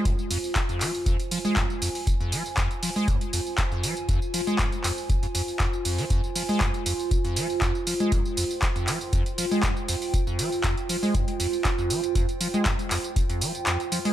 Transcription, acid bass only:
X:1
M:4/4
L:1/16
Q:1/4=119
K:Cdor
V:1 name="Acid bass" clef=bass
F,, z F,, z2 F,, F, z F,, z F, _A, F,, z F,, z | z F,, F, z F,, z F, _A, F,, z F,, z2 F,, F, z | F,, z F, _A, F,, z F,, z2 F,, F,, z F,, z F,, F, | F,, z F, _A, F,, z F,, z2 F,, F, z F,, z F, A, |
F,, z F,, z2 F,, F, z F,, z F, _A, F,, z F,, z | z F,, F, z F,, z F, _A, F,, z F,, z2 F,, F, z | F,, z F, _A, F,, z F,, z2 F,, F, z F,, z F, A, |]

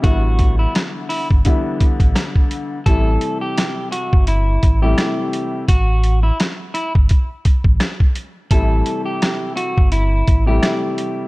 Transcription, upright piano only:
X:1
M:4/4
L:1/16
Q:"Swing 16ths" 1/4=85
K:Ador
V:1 name="Upright piano" clef=bass
[D,E,G,B,E]6- [D,E,G,B,E] z [D,E,G,B,E]6- [D,E,G,B,E] z | [C,E,G,A,E]8- [C,E,G,A,E]2 z [C,E,G,A,E]4- [C,E,G,A,E] | z16 | [C,E,G,A,E]8- [C,E,G,A,E]2 z [C,E,G,A,E]4- [C,E,G,A,E] |]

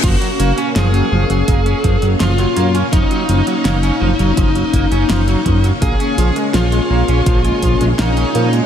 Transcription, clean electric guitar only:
X:1
M:4/4
L:1/16
Q:1/4=83
K:F#
V:1 name="Clean electric guitar" clef=bass
E, F, A, C E, F, E, F, A, C E, F, E, F, A, C | E, F, E, F, A, C E, F, E, F, A, C E, F, E, F, | A, C E, G, E, G, A, C E, G, E, G, A, C E, G, |]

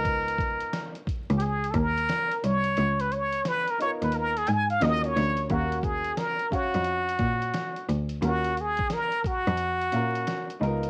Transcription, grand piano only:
X:1
M:4/4
L:1/16
Q:"Swing 16ths" 1/4=88
K:Ebm
V:1 name="Grand piano"
[CEFB]4- [CEFB] z8 z3 | z6 [CEFB]2 z4 [DFGB]4 | [DGBf]6 [DGdf]6 z4 | [DFGB]2 z8 [DGBf]2 z2 [CEFB]2 |]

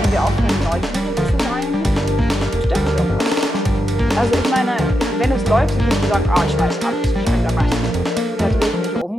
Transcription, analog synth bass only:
X:1
M:4/4
L:1/16
Q:1/4=133
K:Gm
V:1 name="Analog synth bass" clef=bass
G,,,6 F,,, z3 D,, z4 z | G,,,6 F,,, z D,,3 G,,, z4 | G,,,6 F,,, z3 D,, z4 z | G,,,6 F,,, z D,,2 B,,, z4 z |
B,,,6 F,,, z3 F,, z4 z |]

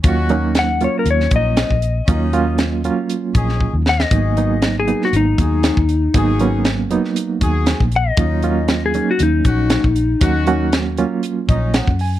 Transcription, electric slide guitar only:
X:1
M:4/4
L:1/16
Q:"Swing 16ths" 1/4=118
K:Ebm
V:1 name="Electric slide guitar"
z4 g2 d B d2 e6- | e6 z8 g e- | e4- e A2 G E8- | E4 z8 z2 g e- |
e4- e A2 G E8- | E4 z12 |]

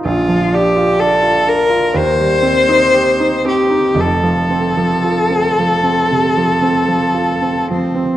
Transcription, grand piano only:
X:1
M:4/4
L:1/16
Q:1/4=57
K:Fmix
V:1 name="Grand piano"
B,,, F, D F D F D F E,, G, C E G E C E | [F,,,F,,] F, C F, F C F, C C, F, C F, F C F, C |]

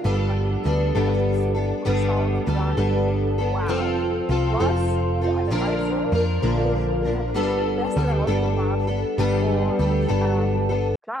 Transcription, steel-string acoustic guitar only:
X:1
M:6/8
L:1/8
Q:3/8=66
K:Gmix
V:1 name="Steel-string acoustic guitar"
[G,B,DA]2 [G,B,DA] [G,B,DA]2 [B,DA] | [G,B,DA]2 [G,B,DA] [G,B,DA]2 [B,DA] | [F,CFA]2 [F,CFA] [F,CFA]2 [CFA] | [_B,,D,F,_B,D_B]2 [F,B,DB] [B,,D,F,B,DB]2 [F,B,DB] |
[G,B,DA]2 [G,B,DA] [G,B,DA]2 [B,DA] | [G,B,DA]2 [G,B,DA] [G,B,DA]2 [B,DA] |]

